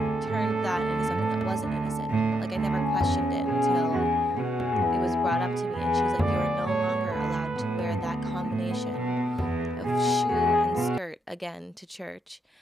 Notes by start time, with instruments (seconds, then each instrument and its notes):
Already playing: cello D2, hammered dulcimer C4 D4 G#4, flugelhorn A4
0.06 frame drum
0.27 cello A2, hammered dulcimer A4, frame drum
0.50 hammered dulcimer D4, frame drum
0.73 cello D2, hammered dulcimer A4
1.18 cello A2, hammered dulcimer D4
1.41 hammered dulcimer A4, frame drum
1.63 cello D2, hammered dulcimer D4, frame drum
1.86 hammered dulcimer A4
2.09 cello A2, frame drum
2.32 hammered dulcimer D4
2.55 cello D2, hammered dulcimer A4, frame drum
2.77 hammered dulcimer C#4, frame drum
3.00 cello E2, hammered dulcimer B3, frame drum
3.23 frame drum
3.45 cello B2, flugelhorn G#4, hammered dulcimer G#4
3.68 hammered dulcimer B3, frame drum
3.90 cello E2, flugelhorn F#4, hammered dulcimer G#4, frame drum
4.15 flugelhorn G#4
4.37 cello B2, hammered dulcimer B3, flugelhorn F#4
4.60 hammered dulcimer G#4, frame drum
4.82 cello E2, hammered dulcimer B3, flugelhorn E4
5.05 hammered dulcimer G#4
5.28 cello B2, flugelhorn G#4
5.50 hammered dulcimer B3
5.73 cello E2, hammered dulcimer G#4, flugelhorn B4
5.96 hammered dulcimer B3
6.18 cello D2, hammered dulcimer B3, flugelhorn D5, frame drum
6.42 frame drum
6.64 cello A2, hammered dulcimer A4, flugelhorn C#5
6.87 hammered dulcimer B3, frame drum
7.10 cello D2, hammered dulcimer A4, flugelhorn B4, frame drum
7.56 cello A2, hammered dulcimer B3
7.79 hammered dulcimer A4, frame drum
8.01 cello D2, hammered dulcimer B3
8.25 hammered dulcimer A4
8.47 cello A2
8.70 hammered dulcimer B3
8.93 cello B2, hammered dulcimer A4
9.17 hammered dulcimer B3
9.38 cello E2, hammered dulcimer B3, frame drum
9.61 frame drum
9.84 cello B2, hammered dulcimer G#4, flugelhorn G#4
10.06 hammered dulcimer B3, frame drum
10.29 cello E2, flugelhorn F#4, hammered dulcimer G#4, frame drum
10.53 flugelhorn G#4
10.74 cello B2, hammered dulcimer B3, flugelhorn F#4